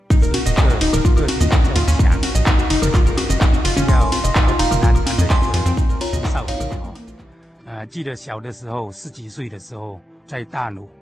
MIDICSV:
0, 0, Header, 1, 5, 480
1, 0, Start_track
1, 0, Tempo, 472441
1, 106, Time_signature, 4, 2, 24, 8
1, 9218, End_track
2, 0, Start_track
2, 0, Title_t, "Synth bell"
2, 0, Program_c, 0, 98
2, 3947, Note_on_c, 0, 80, 79
2, 3947, Note_on_c, 0, 84, 103
2, 4571, Note_off_c, 0, 80, 0
2, 4571, Note_off_c, 0, 84, 0
2, 4666, Note_on_c, 0, 77, 78
2, 4667, Note_on_c, 0, 82, 93
2, 5290, Note_off_c, 0, 77, 0
2, 5291, Note_off_c, 0, 82, 0
2, 5388, Note_on_c, 0, 80, 77
2, 5388, Note_on_c, 0, 84, 95
2, 6011, Note_off_c, 0, 80, 0
2, 6011, Note_off_c, 0, 84, 0
2, 6107, Note_on_c, 0, 73, 78
2, 6107, Note_on_c, 0, 82, 89
2, 6539, Note_off_c, 0, 73, 0
2, 6539, Note_off_c, 0, 82, 0
2, 6586, Note_on_c, 0, 73, 77
2, 6586, Note_on_c, 0, 77, 95
2, 7690, Note_off_c, 0, 73, 0
2, 7690, Note_off_c, 0, 77, 0
2, 9218, End_track
3, 0, Start_track
3, 0, Title_t, "Synth pluck"
3, 0, Program_c, 1, 84
3, 105, Note_on_c, 1, 63, 86
3, 181, Note_off_c, 1, 63, 0
3, 226, Note_on_c, 1, 70, 80
3, 300, Note_off_c, 1, 70, 0
3, 345, Note_on_c, 1, 66, 79
3, 420, Note_off_c, 1, 66, 0
3, 466, Note_on_c, 1, 75, 77
3, 540, Note_off_c, 1, 75, 0
3, 585, Note_on_c, 1, 63, 81
3, 660, Note_off_c, 1, 63, 0
3, 706, Note_on_c, 1, 66, 79
3, 751, Note_off_c, 1, 66, 0
3, 825, Note_on_c, 1, 63, 99
3, 870, Note_off_c, 1, 63, 0
3, 946, Note_on_c, 1, 70, 78
3, 1058, Note_off_c, 1, 70, 0
3, 1065, Note_on_c, 1, 65, 85
3, 1140, Note_off_c, 1, 65, 0
3, 1186, Note_on_c, 1, 70, 78
3, 1260, Note_off_c, 1, 70, 0
3, 1305, Note_on_c, 1, 66, 79
3, 1380, Note_off_c, 1, 66, 0
3, 1426, Note_on_c, 1, 75, 78
3, 1501, Note_off_c, 1, 75, 0
3, 1545, Note_on_c, 1, 63, 83
3, 1620, Note_off_c, 1, 63, 0
3, 1666, Note_on_c, 1, 66, 80
3, 1711, Note_off_c, 1, 66, 0
3, 1785, Note_on_c, 1, 65, 102
3, 1898, Note_off_c, 1, 65, 0
3, 1905, Note_on_c, 1, 61, 104
3, 2017, Note_off_c, 1, 61, 0
3, 2024, Note_on_c, 1, 63, 83
3, 2100, Note_off_c, 1, 63, 0
3, 2145, Note_on_c, 1, 70, 77
3, 2220, Note_off_c, 1, 70, 0
3, 2265, Note_on_c, 1, 66, 79
3, 2340, Note_off_c, 1, 66, 0
3, 2386, Note_on_c, 1, 75, 78
3, 2460, Note_off_c, 1, 75, 0
3, 2506, Note_on_c, 1, 63, 86
3, 2581, Note_off_c, 1, 63, 0
3, 2626, Note_on_c, 1, 66, 77
3, 2671, Note_off_c, 1, 66, 0
3, 2746, Note_on_c, 1, 63, 101
3, 2791, Note_off_c, 1, 63, 0
3, 2867, Note_on_c, 1, 70, 80
3, 2978, Note_off_c, 1, 70, 0
3, 2987, Note_on_c, 1, 65, 85
3, 3061, Note_off_c, 1, 65, 0
3, 3106, Note_on_c, 1, 70, 78
3, 3181, Note_off_c, 1, 70, 0
3, 3226, Note_on_c, 1, 66, 79
3, 3301, Note_off_c, 1, 66, 0
3, 3346, Note_on_c, 1, 75, 81
3, 3421, Note_off_c, 1, 75, 0
3, 3465, Note_on_c, 1, 63, 83
3, 3540, Note_off_c, 1, 63, 0
3, 3585, Note_on_c, 1, 66, 79
3, 3630, Note_off_c, 1, 66, 0
3, 3705, Note_on_c, 1, 65, 106
3, 3818, Note_off_c, 1, 65, 0
3, 3827, Note_on_c, 1, 61, 104
3, 3938, Note_off_c, 1, 61, 0
3, 3946, Note_on_c, 1, 63, 85
3, 4021, Note_off_c, 1, 63, 0
3, 4066, Note_on_c, 1, 70, 76
3, 4141, Note_off_c, 1, 70, 0
3, 4186, Note_on_c, 1, 65, 79
3, 4261, Note_off_c, 1, 65, 0
3, 4306, Note_on_c, 1, 75, 79
3, 4381, Note_off_c, 1, 75, 0
3, 4425, Note_on_c, 1, 63, 84
3, 4500, Note_off_c, 1, 63, 0
3, 4547, Note_on_c, 1, 65, 80
3, 4591, Note_off_c, 1, 65, 0
3, 4665, Note_on_c, 1, 63, 101
3, 4710, Note_off_c, 1, 63, 0
3, 4786, Note_on_c, 1, 70, 75
3, 4898, Note_off_c, 1, 70, 0
3, 4906, Note_on_c, 1, 65, 85
3, 4981, Note_off_c, 1, 65, 0
3, 5026, Note_on_c, 1, 70, 77
3, 5100, Note_off_c, 1, 70, 0
3, 5146, Note_on_c, 1, 65, 80
3, 5221, Note_off_c, 1, 65, 0
3, 5265, Note_on_c, 1, 75, 79
3, 5340, Note_off_c, 1, 75, 0
3, 5384, Note_on_c, 1, 63, 82
3, 5460, Note_off_c, 1, 63, 0
3, 5505, Note_on_c, 1, 65, 78
3, 5551, Note_off_c, 1, 65, 0
3, 5626, Note_on_c, 1, 65, 103
3, 5738, Note_off_c, 1, 65, 0
3, 5747, Note_on_c, 1, 60, 106
3, 5858, Note_off_c, 1, 60, 0
3, 5866, Note_on_c, 1, 63, 85
3, 5941, Note_off_c, 1, 63, 0
3, 5987, Note_on_c, 1, 70, 78
3, 6061, Note_off_c, 1, 70, 0
3, 6106, Note_on_c, 1, 65, 80
3, 6181, Note_off_c, 1, 65, 0
3, 6227, Note_on_c, 1, 75, 79
3, 6301, Note_off_c, 1, 75, 0
3, 6347, Note_on_c, 1, 63, 85
3, 6421, Note_off_c, 1, 63, 0
3, 6467, Note_on_c, 1, 65, 82
3, 6511, Note_off_c, 1, 65, 0
3, 6586, Note_on_c, 1, 63, 103
3, 6631, Note_off_c, 1, 63, 0
3, 6706, Note_on_c, 1, 70, 77
3, 6818, Note_off_c, 1, 70, 0
3, 6826, Note_on_c, 1, 65, 83
3, 6901, Note_off_c, 1, 65, 0
3, 6946, Note_on_c, 1, 70, 77
3, 7020, Note_off_c, 1, 70, 0
3, 7065, Note_on_c, 1, 63, 80
3, 7141, Note_off_c, 1, 63, 0
3, 7186, Note_on_c, 1, 65, 81
3, 7298, Note_off_c, 1, 65, 0
3, 7306, Note_on_c, 1, 63, 102
3, 7414, Note_off_c, 1, 63, 0
3, 7426, Note_on_c, 1, 63, 81
3, 7533, Note_off_c, 1, 63, 0
3, 7545, Note_on_c, 1, 63, 103
3, 7620, Note_off_c, 1, 63, 0
3, 7666, Note_on_c, 1, 75, 107
3, 7778, Note_off_c, 1, 75, 0
3, 9218, End_track
4, 0, Start_track
4, 0, Title_t, "Analog synth bass"
4, 0, Program_c, 2, 38
4, 226, Note_on_c, 2, 27, 76
4, 304, Note_off_c, 2, 27, 0
4, 466, Note_on_c, 2, 27, 83
4, 544, Note_off_c, 2, 27, 0
4, 825, Note_on_c, 2, 27, 93
4, 904, Note_off_c, 2, 27, 0
4, 945, Note_on_c, 2, 27, 83
4, 1024, Note_off_c, 2, 27, 0
4, 1186, Note_on_c, 2, 27, 77
4, 1264, Note_off_c, 2, 27, 0
4, 1426, Note_on_c, 2, 39, 82
4, 1504, Note_off_c, 2, 39, 0
4, 1785, Note_on_c, 2, 39, 96
4, 1864, Note_off_c, 2, 39, 0
4, 1905, Note_on_c, 2, 39, 78
4, 1984, Note_off_c, 2, 39, 0
4, 2146, Note_on_c, 2, 30, 76
4, 2224, Note_off_c, 2, 30, 0
4, 2386, Note_on_c, 2, 34, 81
4, 2464, Note_off_c, 2, 34, 0
4, 2745, Note_on_c, 2, 30, 94
4, 2824, Note_off_c, 2, 30, 0
4, 2866, Note_on_c, 2, 30, 84
4, 2944, Note_off_c, 2, 30, 0
4, 3107, Note_on_c, 2, 30, 77
4, 3185, Note_off_c, 2, 30, 0
4, 3346, Note_on_c, 2, 30, 84
4, 3424, Note_off_c, 2, 30, 0
4, 3707, Note_on_c, 2, 30, 97
4, 3785, Note_off_c, 2, 30, 0
4, 3826, Note_on_c, 2, 30, 79
4, 3905, Note_off_c, 2, 30, 0
4, 4067, Note_on_c, 2, 29, 78
4, 4145, Note_off_c, 2, 29, 0
4, 4306, Note_on_c, 2, 29, 86
4, 4385, Note_off_c, 2, 29, 0
4, 4666, Note_on_c, 2, 29, 96
4, 4745, Note_off_c, 2, 29, 0
4, 4786, Note_on_c, 2, 29, 82
4, 4865, Note_off_c, 2, 29, 0
4, 5026, Note_on_c, 2, 29, 80
4, 5104, Note_off_c, 2, 29, 0
4, 5266, Note_on_c, 2, 41, 82
4, 5345, Note_off_c, 2, 41, 0
4, 5625, Note_on_c, 2, 41, 101
4, 5704, Note_off_c, 2, 41, 0
4, 5746, Note_on_c, 2, 41, 80
4, 5824, Note_off_c, 2, 41, 0
4, 5986, Note_on_c, 2, 34, 77
4, 6064, Note_off_c, 2, 34, 0
4, 6226, Note_on_c, 2, 39, 84
4, 6304, Note_off_c, 2, 39, 0
4, 6585, Note_on_c, 2, 34, 90
4, 6664, Note_off_c, 2, 34, 0
4, 6705, Note_on_c, 2, 34, 83
4, 6784, Note_off_c, 2, 34, 0
4, 6946, Note_on_c, 2, 34, 77
4, 7024, Note_off_c, 2, 34, 0
4, 7186, Note_on_c, 2, 34, 83
4, 7264, Note_off_c, 2, 34, 0
4, 7546, Note_on_c, 2, 34, 99
4, 7624, Note_off_c, 2, 34, 0
4, 7666, Note_on_c, 2, 34, 82
4, 7744, Note_off_c, 2, 34, 0
4, 9218, End_track
5, 0, Start_track
5, 0, Title_t, "Drums"
5, 106, Note_on_c, 9, 36, 122
5, 112, Note_on_c, 9, 69, 59
5, 207, Note_off_c, 9, 36, 0
5, 213, Note_off_c, 9, 69, 0
5, 232, Note_on_c, 9, 69, 36
5, 334, Note_off_c, 9, 69, 0
5, 345, Note_on_c, 9, 46, 107
5, 345, Note_on_c, 9, 51, 78
5, 346, Note_on_c, 9, 63, 86
5, 447, Note_off_c, 9, 46, 0
5, 447, Note_off_c, 9, 51, 0
5, 447, Note_off_c, 9, 63, 0
5, 471, Note_on_c, 9, 69, 69
5, 573, Note_off_c, 9, 69, 0
5, 580, Note_on_c, 9, 39, 124
5, 585, Note_on_c, 9, 36, 121
5, 590, Note_on_c, 9, 69, 58
5, 681, Note_off_c, 9, 39, 0
5, 687, Note_off_c, 9, 36, 0
5, 691, Note_off_c, 9, 69, 0
5, 711, Note_on_c, 9, 69, 34
5, 812, Note_off_c, 9, 69, 0
5, 824, Note_on_c, 9, 46, 105
5, 824, Note_on_c, 9, 51, 80
5, 925, Note_off_c, 9, 46, 0
5, 925, Note_off_c, 9, 51, 0
5, 946, Note_on_c, 9, 47, 80
5, 946, Note_on_c, 9, 76, 71
5, 951, Note_on_c, 9, 69, 72
5, 1047, Note_off_c, 9, 47, 0
5, 1047, Note_off_c, 9, 76, 0
5, 1052, Note_off_c, 9, 69, 0
5, 1065, Note_on_c, 9, 36, 114
5, 1071, Note_on_c, 9, 69, 60
5, 1167, Note_off_c, 9, 36, 0
5, 1173, Note_off_c, 9, 69, 0
5, 1185, Note_on_c, 9, 76, 68
5, 1191, Note_on_c, 9, 69, 34
5, 1287, Note_off_c, 9, 76, 0
5, 1292, Note_off_c, 9, 69, 0
5, 1304, Note_on_c, 9, 63, 98
5, 1305, Note_on_c, 9, 46, 111
5, 1305, Note_on_c, 9, 51, 82
5, 1406, Note_off_c, 9, 63, 0
5, 1407, Note_off_c, 9, 46, 0
5, 1407, Note_off_c, 9, 51, 0
5, 1426, Note_on_c, 9, 63, 70
5, 1431, Note_on_c, 9, 69, 70
5, 1528, Note_off_c, 9, 63, 0
5, 1533, Note_off_c, 9, 69, 0
5, 1540, Note_on_c, 9, 39, 126
5, 1545, Note_on_c, 9, 36, 125
5, 1551, Note_on_c, 9, 69, 58
5, 1642, Note_off_c, 9, 39, 0
5, 1647, Note_off_c, 9, 36, 0
5, 1652, Note_off_c, 9, 69, 0
5, 1666, Note_on_c, 9, 63, 97
5, 1671, Note_on_c, 9, 69, 36
5, 1767, Note_off_c, 9, 63, 0
5, 1773, Note_off_c, 9, 69, 0
5, 1784, Note_on_c, 9, 46, 109
5, 1784, Note_on_c, 9, 51, 80
5, 1886, Note_off_c, 9, 46, 0
5, 1886, Note_off_c, 9, 51, 0
5, 1911, Note_on_c, 9, 69, 72
5, 2012, Note_off_c, 9, 69, 0
5, 2026, Note_on_c, 9, 36, 127
5, 2031, Note_on_c, 9, 69, 57
5, 2127, Note_off_c, 9, 36, 0
5, 2132, Note_off_c, 9, 69, 0
5, 2151, Note_on_c, 9, 69, 35
5, 2253, Note_off_c, 9, 69, 0
5, 2264, Note_on_c, 9, 46, 108
5, 2264, Note_on_c, 9, 51, 76
5, 2265, Note_on_c, 9, 63, 83
5, 2366, Note_off_c, 9, 46, 0
5, 2366, Note_off_c, 9, 51, 0
5, 2367, Note_off_c, 9, 63, 0
5, 2392, Note_on_c, 9, 69, 72
5, 2494, Note_off_c, 9, 69, 0
5, 2502, Note_on_c, 9, 39, 123
5, 2506, Note_on_c, 9, 36, 127
5, 2513, Note_on_c, 9, 69, 57
5, 2604, Note_off_c, 9, 39, 0
5, 2607, Note_off_c, 9, 36, 0
5, 2614, Note_off_c, 9, 69, 0
5, 2633, Note_on_c, 9, 69, 34
5, 2734, Note_off_c, 9, 69, 0
5, 2746, Note_on_c, 9, 46, 107
5, 2746, Note_on_c, 9, 51, 77
5, 2847, Note_off_c, 9, 46, 0
5, 2847, Note_off_c, 9, 51, 0
5, 2866, Note_on_c, 9, 47, 81
5, 2866, Note_on_c, 9, 76, 70
5, 2873, Note_on_c, 9, 69, 71
5, 2968, Note_off_c, 9, 47, 0
5, 2968, Note_off_c, 9, 76, 0
5, 2975, Note_off_c, 9, 69, 0
5, 2983, Note_on_c, 9, 39, 66
5, 2986, Note_on_c, 9, 36, 123
5, 2994, Note_on_c, 9, 69, 57
5, 3085, Note_off_c, 9, 39, 0
5, 3088, Note_off_c, 9, 36, 0
5, 3095, Note_off_c, 9, 69, 0
5, 3114, Note_on_c, 9, 69, 34
5, 3216, Note_off_c, 9, 69, 0
5, 3225, Note_on_c, 9, 63, 95
5, 3225, Note_on_c, 9, 76, 68
5, 3227, Note_on_c, 9, 46, 114
5, 3227, Note_on_c, 9, 51, 78
5, 3327, Note_off_c, 9, 63, 0
5, 3327, Note_off_c, 9, 76, 0
5, 3329, Note_off_c, 9, 46, 0
5, 3329, Note_off_c, 9, 51, 0
5, 3346, Note_on_c, 9, 63, 67
5, 3354, Note_on_c, 9, 69, 69
5, 3447, Note_off_c, 9, 63, 0
5, 3456, Note_off_c, 9, 69, 0
5, 3464, Note_on_c, 9, 39, 127
5, 3465, Note_on_c, 9, 76, 69
5, 3466, Note_on_c, 9, 36, 127
5, 3474, Note_on_c, 9, 69, 58
5, 3565, Note_off_c, 9, 39, 0
5, 3567, Note_off_c, 9, 76, 0
5, 3568, Note_off_c, 9, 36, 0
5, 3576, Note_off_c, 9, 69, 0
5, 3586, Note_on_c, 9, 63, 95
5, 3594, Note_on_c, 9, 69, 35
5, 3687, Note_off_c, 9, 63, 0
5, 3696, Note_off_c, 9, 69, 0
5, 3708, Note_on_c, 9, 46, 112
5, 3708, Note_on_c, 9, 51, 75
5, 3810, Note_off_c, 9, 46, 0
5, 3810, Note_off_c, 9, 51, 0
5, 3826, Note_on_c, 9, 47, 85
5, 3834, Note_on_c, 9, 69, 69
5, 3927, Note_off_c, 9, 47, 0
5, 3936, Note_off_c, 9, 69, 0
5, 3947, Note_on_c, 9, 36, 127
5, 3954, Note_on_c, 9, 69, 56
5, 4048, Note_off_c, 9, 36, 0
5, 4056, Note_off_c, 9, 69, 0
5, 4075, Note_on_c, 9, 69, 35
5, 4176, Note_off_c, 9, 69, 0
5, 4186, Note_on_c, 9, 63, 83
5, 4188, Note_on_c, 9, 46, 114
5, 4188, Note_on_c, 9, 51, 74
5, 4288, Note_off_c, 9, 63, 0
5, 4289, Note_off_c, 9, 46, 0
5, 4289, Note_off_c, 9, 51, 0
5, 4314, Note_on_c, 9, 69, 69
5, 4416, Note_off_c, 9, 69, 0
5, 4423, Note_on_c, 9, 39, 122
5, 4426, Note_on_c, 9, 36, 127
5, 4434, Note_on_c, 9, 69, 56
5, 4525, Note_off_c, 9, 39, 0
5, 4528, Note_off_c, 9, 36, 0
5, 4535, Note_off_c, 9, 69, 0
5, 4554, Note_on_c, 9, 69, 33
5, 4656, Note_off_c, 9, 69, 0
5, 4667, Note_on_c, 9, 46, 114
5, 4667, Note_on_c, 9, 51, 77
5, 4769, Note_off_c, 9, 46, 0
5, 4769, Note_off_c, 9, 51, 0
5, 4787, Note_on_c, 9, 47, 84
5, 4787, Note_on_c, 9, 76, 67
5, 4795, Note_on_c, 9, 69, 67
5, 4889, Note_off_c, 9, 47, 0
5, 4889, Note_off_c, 9, 76, 0
5, 4897, Note_off_c, 9, 69, 0
5, 4906, Note_on_c, 9, 36, 125
5, 4915, Note_on_c, 9, 69, 56
5, 5008, Note_off_c, 9, 36, 0
5, 5016, Note_off_c, 9, 69, 0
5, 5027, Note_on_c, 9, 76, 68
5, 5035, Note_on_c, 9, 69, 33
5, 5129, Note_off_c, 9, 76, 0
5, 5137, Note_off_c, 9, 69, 0
5, 5147, Note_on_c, 9, 63, 93
5, 5148, Note_on_c, 9, 46, 118
5, 5148, Note_on_c, 9, 51, 79
5, 5248, Note_off_c, 9, 63, 0
5, 5250, Note_off_c, 9, 46, 0
5, 5250, Note_off_c, 9, 51, 0
5, 5267, Note_on_c, 9, 63, 67
5, 5274, Note_on_c, 9, 69, 66
5, 5369, Note_off_c, 9, 63, 0
5, 5376, Note_off_c, 9, 69, 0
5, 5383, Note_on_c, 9, 39, 124
5, 5386, Note_on_c, 9, 36, 127
5, 5394, Note_on_c, 9, 69, 56
5, 5485, Note_off_c, 9, 39, 0
5, 5488, Note_off_c, 9, 36, 0
5, 5495, Note_off_c, 9, 69, 0
5, 5507, Note_on_c, 9, 63, 94
5, 5515, Note_on_c, 9, 69, 34
5, 5609, Note_off_c, 9, 63, 0
5, 5616, Note_off_c, 9, 69, 0
5, 5627, Note_on_c, 9, 46, 112
5, 5627, Note_on_c, 9, 51, 76
5, 5728, Note_off_c, 9, 46, 0
5, 5728, Note_off_c, 9, 51, 0
5, 5753, Note_on_c, 9, 69, 68
5, 5854, Note_off_c, 9, 69, 0
5, 5866, Note_on_c, 9, 36, 127
5, 5873, Note_on_c, 9, 69, 55
5, 5968, Note_off_c, 9, 36, 0
5, 5974, Note_off_c, 9, 69, 0
5, 5993, Note_on_c, 9, 69, 33
5, 6095, Note_off_c, 9, 69, 0
5, 6106, Note_on_c, 9, 46, 112
5, 6106, Note_on_c, 9, 51, 78
5, 6107, Note_on_c, 9, 63, 82
5, 6207, Note_off_c, 9, 46, 0
5, 6207, Note_off_c, 9, 51, 0
5, 6208, Note_off_c, 9, 63, 0
5, 6232, Note_on_c, 9, 69, 66
5, 6334, Note_off_c, 9, 69, 0
5, 6342, Note_on_c, 9, 39, 121
5, 6346, Note_on_c, 9, 36, 127
5, 6352, Note_on_c, 9, 69, 55
5, 6443, Note_off_c, 9, 39, 0
5, 6448, Note_off_c, 9, 36, 0
5, 6453, Note_off_c, 9, 69, 0
5, 6472, Note_on_c, 9, 69, 33
5, 6574, Note_off_c, 9, 69, 0
5, 6586, Note_on_c, 9, 46, 113
5, 6586, Note_on_c, 9, 51, 79
5, 6687, Note_off_c, 9, 46, 0
5, 6687, Note_off_c, 9, 51, 0
5, 6707, Note_on_c, 9, 47, 81
5, 6707, Note_on_c, 9, 76, 64
5, 6712, Note_on_c, 9, 69, 68
5, 6809, Note_off_c, 9, 47, 0
5, 6809, Note_off_c, 9, 76, 0
5, 6814, Note_off_c, 9, 69, 0
5, 6822, Note_on_c, 9, 39, 63
5, 6826, Note_on_c, 9, 36, 124
5, 6832, Note_on_c, 9, 69, 56
5, 6923, Note_off_c, 9, 39, 0
5, 6927, Note_off_c, 9, 36, 0
5, 6933, Note_off_c, 9, 69, 0
5, 6952, Note_on_c, 9, 69, 33
5, 7054, Note_off_c, 9, 69, 0
5, 7066, Note_on_c, 9, 46, 118
5, 7066, Note_on_c, 9, 51, 78
5, 7066, Note_on_c, 9, 63, 92
5, 7066, Note_on_c, 9, 76, 69
5, 7168, Note_off_c, 9, 46, 0
5, 7168, Note_off_c, 9, 51, 0
5, 7168, Note_off_c, 9, 63, 0
5, 7168, Note_off_c, 9, 76, 0
5, 7186, Note_on_c, 9, 63, 64
5, 7193, Note_on_c, 9, 69, 68
5, 7288, Note_off_c, 9, 63, 0
5, 7295, Note_off_c, 9, 69, 0
5, 7303, Note_on_c, 9, 39, 121
5, 7306, Note_on_c, 9, 36, 126
5, 7306, Note_on_c, 9, 76, 65
5, 7313, Note_on_c, 9, 69, 55
5, 7404, Note_off_c, 9, 39, 0
5, 7407, Note_off_c, 9, 36, 0
5, 7408, Note_off_c, 9, 76, 0
5, 7414, Note_off_c, 9, 69, 0
5, 7426, Note_on_c, 9, 63, 88
5, 7433, Note_on_c, 9, 69, 33
5, 7527, Note_off_c, 9, 63, 0
5, 7535, Note_off_c, 9, 69, 0
5, 7546, Note_on_c, 9, 46, 108
5, 7546, Note_on_c, 9, 51, 77
5, 7648, Note_off_c, 9, 46, 0
5, 7648, Note_off_c, 9, 51, 0
5, 7667, Note_on_c, 9, 47, 87
5, 7672, Note_on_c, 9, 69, 67
5, 7768, Note_off_c, 9, 47, 0
5, 7774, Note_off_c, 9, 69, 0
5, 9218, End_track
0, 0, End_of_file